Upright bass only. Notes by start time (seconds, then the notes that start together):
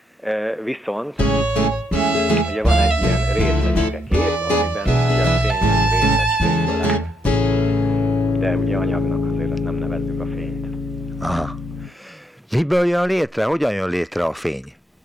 1.19 A1
1.91 E2
2.65 D2
3.01 B1
3.38 C#2
3.75 D2
4.11 E2
4.86 B1
5.61 A1
6.40 E2
7.25 A1